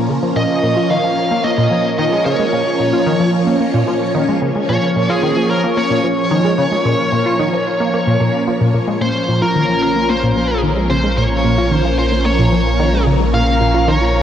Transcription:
0.00 8.97 F3 medium
0.00 8.97 A#3 medium
0.00 8.97 C#4 medium
0.00 0.33 A#4 medium
0.09 0.18 C#3 medium
0.23 0.32 F3 medium
0.36 0.45 A#2 medium
0.36 8.97 C#5 medium
0.36 0.92 D#5 loud
0.63 0.76 A#2 medium
0.77 0.86 F4 medium
0.90 0.99 D#3 medium
0.90 1.46 F5 loud
1.04 1.09 F3 medium
1.31 1.40 A#3 medium
1.44 1.50 A#3 medium
1.44 1.97 D#5 medium
1.58 1.67 A#2 loud
1.71 1.80 F3 medium
1.98 2.07 D#3 loud
1.98 2.25 D#5 medium
2.12 2.21 G#3 medium
2.25 2.34 C#3 medium
2.25 3.30 C#5 medium
2.39 2.45 G#3 medium
2.53 2.62 A#2 medium
2.80 2.93 A#2 medium
2.93 3.02 F4 medium
3.07 3.16 D#3 loud
3.20 3.26 F3 medium
3.47 3.56 A#3 medium
3.61 3.66 A#3 medium
3.74 3.83 A#2 loud
3.88 3.97 F3 medium
4.15 4.24 D#3 loud
4.28 4.37 G#3 medium
4.42 4.51 C#3 medium
4.56 4.61 G#3 medium
4.69 4.78 A#2 medium
4.69 5.11 C#5 loud
4.96 5.09 A#2 medium
5.10 5.18 F4 medium
5.10 5.50 G#4 medium
5.23 5.32 D#3 loud
5.37 5.42 F3 medium
5.50 5.78 A#4 medium
5.64 5.73 A#3 medium
5.77 5.82 A#3 medium
5.77 8.43 C#5 medium
5.90 5.99 A#2 loud
6.04 6.13 F3 medium
6.31 6.40 D#3 loud
6.44 6.53 G#3 medium
6.58 6.67 C#3 loud
6.72 6.77 G#3 medium
6.85 6.94 A#2 medium
7.12 7.25 A#2 medium
7.26 7.35 F4 medium
7.39 7.48 D#3 loud
7.53 7.58 F3 medium
7.80 7.89 A#3 medium
7.94 7.99 A#3 medium
8.07 8.16 A#2 loud
8.20 8.29 A#2 medium
8.47 8.53 F3 medium
8.61 8.73 A#2 medium
8.74 8.80 A#2 medium
8.88 8.97 G#3 medium
9.01 14.22 A#1 medium
9.01 9.10 A#2 medium
9.01 14.22 F3 medium
9.01 14.22 A#3 medium
9.01 14.22 C#4 medium
9.01 14.22 A#4 medium
9.01 9.39 C5 loud
9.29 9.41 A#2 medium
9.42 9.51 F4 medium
9.42 9.81 A#4 loud
9.56 9.64 D#3 loud
9.69 9.74 F3 medium
9.82 10.10 A#4 medium
9.96 10.05 A#3 medium
10.09 10.15 A#3 medium
10.09 10.60 C5 medium
10.23 10.32 A#2 loud
10.37 10.45 F3 medium
10.63 10.72 D#3 loud
10.77 10.86 G#3 medium
10.90 10.99 C#3 medium
10.90 11.17 C5 medium
11.04 11.09 G#3 medium
11.18 11.26 A#2 medium
11.18 11.75 C#5 loud
11.44 11.57 A#2 medium
11.58 11.67 F4 medium
11.71 11.80 D#3 loud
11.71 11.98 C5 loud
11.85 11.90 F3 medium
11.99 12.25 C5 medium
12.12 12.21 A#3 medium
12.26 12.31 A#3 medium
12.26 13.03 C#5 medium
12.39 12.48 A#2 loud
12.52 12.61 F3 medium
12.80 12.89 D#3 loud
12.93 13.02 G#3 medium
13.07 13.16 C#3 loud
13.20 13.25 G#3 medium
13.34 13.43 A#2 medium
13.34 13.90 F5 loud
13.61 13.74 A#2 medium
13.74 13.83 F4 medium
13.88 13.97 D#3 loud
13.88 14.22 C#5 loud
14.01 14.07 F3 medium

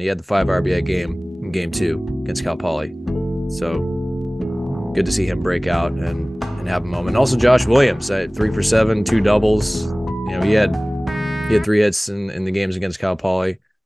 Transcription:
0.38 0.91 C#2 loud
0.38 1.70 F#3 medium
0.38 1.71 B3 medium
0.38 1.72 E4 medium
0.43 1.73 G#4 medium
0.94 muted upright bass stroke soft
1.07 1.71 D#2 medium
1.72 2.06 G#1 medium
1.72 3.03 A3 medium
1.72 1.81 B3 medium
1.72 3.05 E4 medium
1.76 3.08 C4 medium
1.76 3.06 F#4 medium
2.07 2.39 C2 medium
2.40 3.04 E2 medium
3.06 3.58 F#1 medium
3.06 3.73 F#3 medium
3.06 3.74 B3 medium
3.06 3.74 E4 medium
3.06 3.16 G#4 medium
3.15 3.73 A4 medium
3.61 muted upright bass stroke soft
3.72 4.38 F1 medium
3.72 4.40 G3 medium
3.72 4.40 C4 medium
3.72 4.41 F4 medium
3.72 4.41 A4 medium
4.39 4.74 E1 medium
4.39 5.07 F#3 medium
4.39 5.07 B3 medium
4.39 5.07 E4 medium
4.39 5.08 G#4 medium
4.74 5.06 A1 medium
5.06 5.39 G#1 medium
5.06 5.73 A3 medium
5.06 5.74 C4 medium
5.06 5.74 D#4 medium
5.06 5.75 F#4 medium
5.41 5.73 F#1 medium
5.71 6.25 C#2 medium
5.71 7.03 F#3 medium
5.71 7.04 B3 medium
5.71 7.05 E4 medium
5.71 cajon bass medium
5.76 7.06 G#4 medium
6.07 cajon bass medium
6.27 muted upright bass stroke soft
6.27 cajon slap soft
6.41 7.04 G#1 medium
6.41 cajon slap loud
6.94 cajon bass medium
6.94 cajon slap soft
7.05 7.39 G#1 medium
7.05 8.37 A3 medium
7.05 8.38 C4 medium
7.05 8.38 E4 medium
7.05 cajon bass medium
7.10 8.39 F#4 medium
7.41 7.72 C2 medium
7.41 cajon bass medium
7.61 cajon bass medium
7.74 8.37 F1 medium
7.74 cajon slap loud
8.27 cajon slap soft
8.29 cajon slap soft
8.40 8.91 F#1 medium
8.40 9.07 F#3 medium
8.40 9.07 B3 medium
8.40 9.08 E4 medium
8.40 9.07 A4 medium
8.40 cajon bass loud
8.62 cajon slap soft
8.74 cajon bass medium
8.94 muted upright bass stroke soft
8.94 cajon slap soft
9.06 9.71 F1 medium
9.06 9.73 G3 medium
9.06 9.74 C4 medium
9.06 9.74 F4 medium
9.06 9.75 A4 medium
9.06 cajon slap loud
9.60 cajon bass medium
9.60 cajon slap soft
9.72 10.06 E1 medium
9.72 10.38 F#3 medium
9.72 10.39 B3 medium
9.72 10.40 E4 medium
9.72 10.41 G#4 medium
9.72 cajon slap soft
10.07 10.39 B1 medium
10.07 10.26 B5 medium
10.27 10.40 G#5 medium
10.27 cajon slap soft
10.39 11.04 C#2 medium
10.39 11.05 F#3 medium
10.39 11.06 B3 medium
10.39 11.08 E4 medium
10.39 11.08 G#4 medium
10.39 10.72 E5 medium
10.39 cajon slap loud
10.74 11.05 F#5 medium
10.74 cajon bass medium
10.93 cajon slap soft
10.95 cajon slap soft
11.06 11.65 C#2 medium
11.06 11.65 F#3 medium
11.06 11.65 B3 medium
11.06 11.15 D#4 soft
11.06 11.63 D#4 loud
11.06 11.65 G#4 medium
11.06 cajon bass loud
11.14 11.65 E3 medium
11.61 cajon slap soft

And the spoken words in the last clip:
He had the five RBI game in game two against Cal Poly, so good to see him break out and and have a moment. Also, Josh Williams at three for seven, two doubles. You know, he had he had three hits in, in the games against Cal Poly.